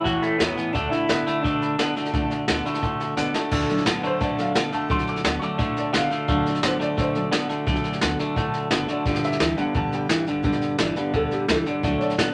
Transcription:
0.04 E2 A2 E3 A3 C#4 E4 F#4 C#5 E5 A5, kick, snare
0.09 A4
0.21 A3 C#4 E4 A4 C#5 E5 B5, snare
0.38 E2 A2 E3 F#3 A3 B3 C#4 E4 A4 C#5 E5 F#5, snare, hi-hat pedal
0.56 A2 E3 A3 C#4 E4 A4 C#5 E5 A5, muted upright bass stroke, snare
0.73 D2 D3 A3 D4 F#4 A4 D5 F#5 A5, kick, snare
0.90 E4 F#4 A4 D5 F#5 A5, snare
1.08 A2 D3 A3 B3 D4 F#4 D5 C6, snare, hi-hat pedal
1.26 D3 A3 D4 F#4 A4 D5 F#5 B5, muted upright bass stroke, snare
1.43 B2 D3 A3 D4 F#4 A4 D5 F#5 A5, kick, snare
1.61 D4 F#4 A4 D5 F#5 B5, snare
1.79 A2 D3 A3 B3 D4 F#4 A4 D5 F#5 A5, snare, hi-hat pedal
1.95 F#2 D3 A3 D4 F#4 A4 D5 F#5 A5, snare
2.05 snare
2.13 C2 D3 A3 D4 F#4 A4 D5 F#5 A5, kick, snare
2.30 D4 F#4 A4 D5 F#5 A5, snare
2.48 D2 D3 A3 B3 D4 F#4 A4 D5 F#5 A5, snare, hi-hat pedal
2.65 D3 A3 F#4 A4 D5 F#5 B5, snare
2.69 D4
2.74 snare
2.82 A2 D3 A3 D4 F#4 A4 D5 F#5 C6, kick, snare
3.00 D4 F#4 A4 D5 F#5 A5, snare
3.17 B2 D3 A3 B3 D4 F#4 A4 D5 F#5 A5, snare, hi-hat pedal
3.34 D3 A3 D4 F#4 A4 D5 F#5 A5, muted upright bass stroke, snare
3.51 D2 D3 A3 D4 F#4 A4, kick, snare, crash
3.60 snare
3.69 F#3 A3 D4 F#4 A4, muted upright bass stroke, snare
3.77 snare
3.86 A2 D3 A3 B3 D4 F#4 A4, snare, hi-hat pedal
4.02 D3 A3 F#4 A4 B4, muted upright bass stroke, snare
4.06 D4 C5
4.20 B2 D3 A3 D4 F#4 A4 D5, kick, snare
4.37 F#3 A3 D4 F#4 A4 F5, muted upright bass stroke, snare
4.54 A2 D3 A3 B3 D4 F#4 A4, snare, hi-hat pedal
4.72 F#2 D3 A3 D4 F#4 A4 A5, snare
4.88 C2 D3 F#3 A3 D4 F#4 A4 C6, kick, snare
4.99 snare
5.05 D4 F#4 A4 D6, snare
5.16 snare
5.23 D2 D3 A3 B3 D4 F#4 A4, snare, hi-hat pedal
5.39 D3 F#3 A3 D4 F#4 A4 C#6, snare
5.44 D4 D6
5.58 A2 D3 A3 D4 F#4 A4, kick, snare
5.76 D4 F#4 A4 D5, snare
5.92 B2 D3 A3 B3 D4 F#4 A4 E5, snare, hi-hat pedal
5.97 F5
6.10 D3 A3 D4 F#4 A4, muted upright bass stroke, snare
6.28 D2 D3 F#3 A3 D4 F#4 A4, kick, snare
6.44 D4 F#4 A4 D5, snare
6.55 snare
6.62 A2 D3 A3 B3 D4 F#4 A4 C5, snare, hi-hat pedal
6.79 D3 A3 D4 F#4 A4 D5, muted upright bass stroke, snare
6.97 B2 D3 A3 D4 F#4 A4 C5, kick, snare
7.15 F#3 A3 D4 F#4 A4 D5, muted upright bass stroke, snare
7.31 A2 D3 A3 B3 D4 F#4 A4, snare, hi-hat pedal
7.49 F#2 D3 A3 F#4 A4, snare
7.54 D4
7.66 C2 D3 F#3 A3 D4 F#4 A4, kick, snare
7.75 snare
7.84 F#4 A4, snare
7.88 D4
7.93 snare
8.01 D2 D3 A3 B3 D4 F#4 A4, snare, hi-hat pedal
8.19 D3 A3 F#4 A4, snare
8.23 D4
8.36 A2 D3 A3 D4 F#4, kick, snare
8.41 A4
8.53 D4 F#4 A4, snare
8.71 F#1 D3 A3 B3 D4 F#4 A4, snare, hi-hat pedal
8.88 D3 A3 D4 F#4 A4 D5, muted upright bass stroke, snare
9.05 G1 G2 D3 G3 D4 G4 B4, kick, snare
9.15 snare
9.22 D4 G4 B4 E5, muted upright bass stroke, snare
9.32 snare
9.40 D2 G2 E3 G3 D4 G4 B4, snare, hi-hat pedal
9.55 G2 D3 G3 B3 D4 G4 B4, snare
9.60 F#5
9.74 E2 G2 D3 G3 D4 G4 B4 A5, kick, snare
9.91 D4 G4 B4 G5, snare
10.09 D2 G2 E3 G3 D4 G4 B4, snare, hi-hat pedal
10.25 B1 G2 D3 D4 G4 B4, snare
10.43 E1 G2 D3 G3 B3 D4 G4 B4, kick, snare
10.52 snare
10.61 D4 G4 B4, snare
10.78 G1 G2 E3 G3 D4 G4 B4 D5, snare, hi-hat pedal
10.95 G2 D3 G3 B3 D4 G4 B4, snare
11.13 D2 G2 D3 G3 D4 G4 A4 B4, kick, snare
11.30 D4 G4 B4, snare
11.48 C#2 G2 E3 G3 D4 G4 A4 B4, snare, hi-hat pedal
11.66 G2 D3 G4 B4 D5, snare
11.83 D2 D3 F#3 A3 D4 F#4 A4, kick, snare
11.98 F#4 A4 C#5, snare
12.02 D4 D5
12.10 snare
12.17 A2 D3 A3 B3 D4 F#4 A4, snare, hi-hat pedal

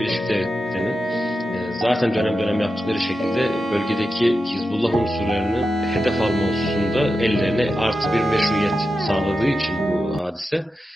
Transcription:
Already playing: A#2 B2 D#4 F#4 B4
0.08 F#3 F#4 A#4 C#5
0.44 A#3
0.77 F#3 F#4 A#4 D#5
1.12 A#3
1.47 F#3
1.81 A#3 F#5
2.16 F#2 C#4 A#4 E5
2.20 C#5
2.51 A#3
2.85 C#4
3.19 A#3 E4 C#5
3.23 A#4
3.55 C#4
3.90 A#3
4.24 C#4
4.59 A#3
4.86 D#4
4.92 E2 E4 B4 D#5 G#5
5.26 E3 F#5
5.61 G#3 F#5
5.95 B2 G#4 B4 E5
6.30 G#3
6.63 E3 B4 E5
6.67 G#4
6.99 G#3
7.34 B2 G#4 A#4 D#5
7.68 D#2 G#4
8.03 D#3 A#4 C#5 F#5
8.37 G#3
8.72 D#3 G#5
9.07 D#2 D#4 A#4 C#5 G5
9.43 D#3
9.77 G3 D#4 G4 D#5
10.13 D#3

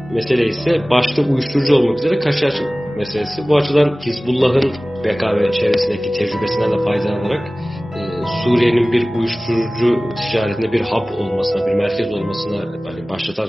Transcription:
Already playing: D2 A2 F#3 A3 D4 E4 A4 D5 F#5 A5
0.09 F#4
0.26 E4 C#5
0.42 A3
0.57 D2 D5
0.72 A2
0.89 A3
1.04 B3
1.21 G4
1.37 A4
1.53 B4
1.68 A4
1.86 B4
2.02 A4
2.20 G4
2.39 B3
2.53 F#1 F#2 A#5
2.71 C#3
2.86 G#3
3.01 C#4
3.16 F#4 F#5
3.32 G#4
3.48 F#4 F#5
3.63 C#4
3.78 F#4
3.93 G#4
4.08 F#4 C#5
4.25 C#4
4.39 F#1 F#2 D#5
4.55 C#3
4.71 B3
4.86 C#4
5.00 F#4
5.16 B4
5.30 C#5
5.45 B4
5.62 C#5
5.80 B4
5.96 F#4
6.13 C#4
6.31 E1 E2 B5
6.49 B2
6.62 G3
6.79 D4
6.94 F#4 A5
7.09 G4
7.24 F#2 A5
7.42 C#3
7.58 E3
7.75 C#4
7.92 G#4 E5
8.08 E4
8.22 G#1 G#2 B5
8.39 G#3
8.54 D#3
8.68 A#3
8.83 F#4 G#5
9.00 D#4
9.14 A#1 G#5
9.32 F2
9.48 C#3
9.67 C4
9.82 F4 D#5
10.00 C#4
10.16 C#2 G#5
10.34 G#2
10.51 C#3
10.66 B3
10.83 E4 F#5
11.00 C#4
11.17 B4 F#5
11.34 C#4
11.51 B4 E5
11.68 C#4
11.85 E4
12.02 B3
12.15 C2 E3 B3 E4
12.21 C5

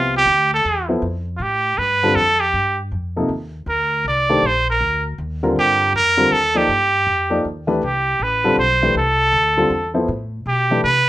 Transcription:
Already playing: C2 C3 F3 B3 E4 F4 G4
0.17 G4
0.26 D2
0.54 A4
0.65 E2
0.89 F3 B3 E4 A4 C5
1.02 F2
1.37 A2 F4
1.42 G4
1.78 G2 B4
2.03 D3 G3 C4 F4 A4
2.15 F2 A4
2.40 G4
2.54 G2
2.92 F2
3.16 C3 F3 A#3 D#4 A4
3.29 D#2
3.66 D2 A#4
4.04 C2 D5
4.30 D#3 A3 D4 G4 C5
4.43 A#1 C5
4.70 A#4
4.81 D2
5.18 D#2
5.43 D3 G3 C4 F4 A#4
5.56 G2 G4
5.93 F2 A#4
6.17 D3 G3 C4 F4 A#4
6.31 D#2 A4
6.54 F3 A#3 D#4 G4 A4 D5
6.68 G2
7.07 F2
7.30 F3 A#3 D#4 A4 D5
7.45 D#2
7.67 E3 A3 D4 G4 B4
7.82 C2 G4
8.19 A1 B4
8.44 D3 G3 C4 F4 A4
8.58 B1 C5
8.83 E3 A3 D4 G4 B4
8.95 C2 A4
9.32 D2
9.57 D3 G3 C4 F4 A4
9.70 E2
9.94 F3 B3 E4 A4 C5
10.08 A2
10.46 B2 G4
10.71 E3 A3 D4 G4 B4
10.84 C3 B4

